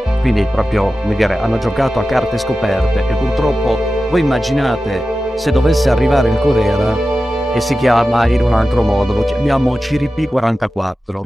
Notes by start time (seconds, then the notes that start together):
0.05 A1 A3 G4 A4 C5
2.79 A1
5.51 B1 B3 A4 D5
8.23 B1 B4